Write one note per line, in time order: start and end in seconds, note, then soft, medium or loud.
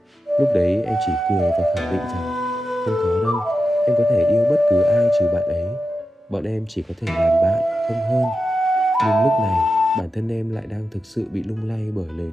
0.26 0.81 D5 medium
0.85 1.41 F#5 medium
1.39 1.50 D5 medium
1.49 1.60 E5 medium
1.59 1.68 D5 medium
1.68 1.80 D5 soft
1.77 4.66 B2 soft
1.77 2.89 B4 medium
2.88 3.25 A4 medium
3.26 3.32 D6 soft
3.33 3.38 A5 soft
3.33 3.36 B5 soft
3.39 3.44 F#5 soft
3.44 3.52 E5 soft
3.50 5.97 D5 medium
7.07 9.91 E3 soft
7.07 8.25 E5 medium
8.23 8.36 A5 medium
8.34 8.96 F#5 medium
8.94 9.04 B5 medium
9.00 10.02 A2 soft
9.00 10.02 A5 medium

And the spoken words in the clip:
Lúc đấy em chỉ cười và khẳng định rằng, không có đâu, em có thể yêu bất cứ ai trừ bạn ấy. Bọn em chỉ có thể làm bạn, không hơn. Nhưng lúc này, bản thân em lại đang thực sự bị lung lay bởi lời